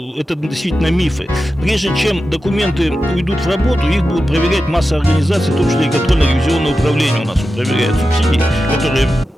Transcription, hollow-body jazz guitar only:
0.42 C#3 G#3 B3 F#4
0.71 C#3 G#3 B3 F#4
0.99 C#3 G#3 B3 F#4
1.29 C#3 G#3 B3 F#4
1.57 C#3 G#3 B3 F#4
1.87 C#3 G#3 B3 F#4
2.15 C#3 G#3 B3 F#4
2.44 C#3 G#3 B3 F#4
2.72 C#3 G#3 A#3 F4
3.02 C#3 G#3 A#3 F4
3.31 C#3 G#3 A#3 F4
3.59 C#3 G#3 A#3 F4
3.88 C#3 F3 B3 D#4
4.17 C#3 F3 B3 D#4
4.45 C#3 F3 B3 D#4
4.75 C#3 F3 B3 D#4
5.04 F#2 F3 A#3 C#4
5.34 F#2 F3 A#3 C#4
5.61 F#2 F3 A#3 C#4
5.91 F#2 F3 A#3 C#4
6.20 D#3 A#3 C#4 G4
6.49 D#3 A#3 C#4 G4
6.78 D#3 A#3 C#4 G4
7.08 D#3 A#3 C#4 G4
7.36 G#2 F#3 B3 D#4
7.65 G#2 F#3 B3 D#4
7.92 G#2 F#3 B3 D#4
8.22 G#2 F#3 B3 D#4
8.50 A2 G3 B3 C#4
8.79 A2 G3 B3 C#4
9.08 A2 G3 B3 C#4

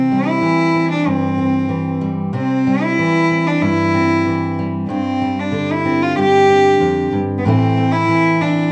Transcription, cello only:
Already playing: C4
0.28 E4
0.92 D4
1.07 C4
2.36 C4
2.83 E4
3.47 D4
3.62 E4
4.90 C4
5.40 D4
5.71 E4
6.03 F4
6.19 G4
7.38 B3
7.45 C4
7.92 E4
8.41 D4

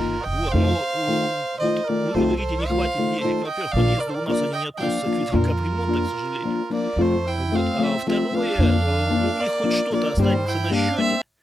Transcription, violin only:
Already playing: A#4
0.24 G5
0.52 F5
1.60 D#5
1.87 D5
2.14 C5
2.40 C5
2.67 F5
3.20 C5
3.47 G5
3.72 F5
4.00 D5
4.10 C5
4.14 D5
4.28 D5
4.53 G5
4.77 F5 G5
5.35 A#4
6.73 D5
7.01 C5
7.28 G5
7.55 F5
7.83 E5
8.08 E5
8.34 F5
9.40 D5
9.93 D5
10.22 C5
10.48 G5
10.74 F5
10.98 E5

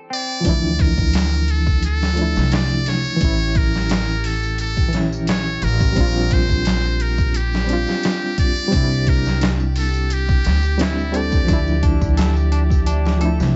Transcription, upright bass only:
0.45 D2
2.36 C2
3.21 A1
4.94 A#1
5.62 A1
5.97 A#1
8.73 C2
10.46 D2
11.49 D2
13.40 C2

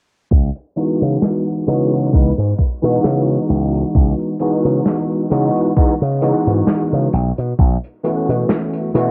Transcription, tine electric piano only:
0.76 E3 G#3 B3 D#4 F#4
1.67 E3 G#3 B3 D#4 F#4
2.13 E3 G#3 B3 D#4 B4
2.82 E3 G#3 B3 D#4 F#4
4.40 E3 G#3 B3 D#4 F#4
5.30 E3 G#3 B3 D#4 F#4
5.76 E3 G#3 B3 D#4 F#4
6.22 E3 G#3 B3 D#4 F#4
8.03 E3 A3 B3 C#4 F#4
8.94 E3 A3 B3 C#4 F#4

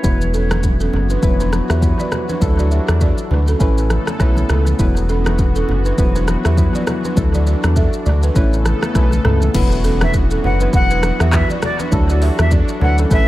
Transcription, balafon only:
0.34 C#4 A4
0.51 D4 B4
0.81 C#4 A4
1.10 D4 B4
1.40 D4 B4
1.70 G4 E5
1.99 F#4 D5
2.29 D4 B4
2.59 F#4 D5
2.71 G4 E5
3.01 F#4 D5
3.31 D4 B4
3.48 C#4 A4
3.61 C#4 A4
4.20 E4 C#5
4.50 C#4 A4
5.09 C#4 A4
5.26 D4 B4
5.56 C#4 A4
5.86 D4 B4
6.15 D4 B4
6.45 G4 E5
6.75 F#4 D5
7.05 D4 B4
7.34 F#4 D5
7.47 F#4 D5
7.77 A4 E5
8.06 F#4 D5
8.23 D4 B4
8.36 E4 C#5
8.95 E4 B4
9.25 C#4 A4
9.84 C#4 A4
10.02 D4 B4
10.31 C#4 A4
10.61 D4 B4
10.91 D4 B4
11.21 G4 E5
11.50 F#4 D5
11.80 D4 B4
12.10 F#4 D5
12.22 G4 E5
12.52 F#4 D5
12.81 D4 B4
12.99 C#4 A4
13.11 C#4 A4

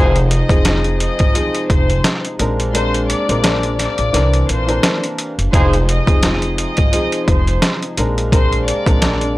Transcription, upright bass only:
Already playing: F1
0.50 F1
1.20 G#1
1.70 F1
2.40 A#1
3.29 A#1
3.99 A#1
4.14 C2
4.49 A#1
5.38 F#1
5.53 F1
6.08 F1
6.78 G#1
7.28 F1
7.98 A#1
8.87 A#1

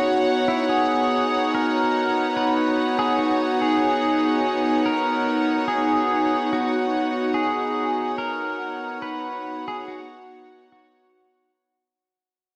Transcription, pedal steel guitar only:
Already playing: F#4
0.48 E4
0.69 G#4
1.55 A#4
2.37 B4
2.99 G#4
3.19 F#4
3.61 G#4
4.86 A#4
5.68 G#4
6.53 F#4
7.34 G#4
8.18 A#4
9.02 B4
9.68 G#4
9.88 F#4
10.72 F#4

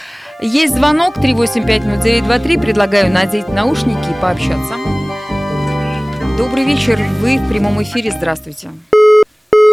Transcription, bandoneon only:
0.26 D5 F5
0.72 G4 D#5
1.19 G5
1.42 C5 F5 G#5
1.99 G#4 C5 F5
2.35 C5
2.56 F4 G#4 D5
2.82 D5
3.03 F4 G#4 C5
3.50 D4 G4 B4
3.73 B4
3.95 B4 D5 F5
4.40 G4 D#5
4.86 G5
5.09 D5 G5 B5
5.66 B4 D5 G5
6.07 F5
6.22 G4 D#5
8.05 G5

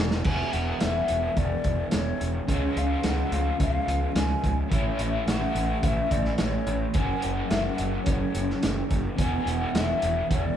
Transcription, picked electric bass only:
Already playing: E1
0.25 E1
0.54 E1
0.83 E1
1.10 E1
1.37 E1
1.65 E1
1.94 E1
2.21 E1
2.48 C#2
2.76 C#2
3.04 C#2
3.32 C#2
3.60 C#2
3.87 C#2
4.15 C#2
4.44 C#2
4.72 A1
4.99 A1
5.27 A1
5.55 A1
5.83 A1
6.11 A1
6.39 A1
6.67 A1
6.95 F#1
7.24 F#1
7.51 F#1
7.79 F#1
8.07 F#1
8.35 F#1
8.64 F#1
8.91 F#1
9.19 E1
9.46 E1
9.75 E1
10.03 E1
10.31 E1

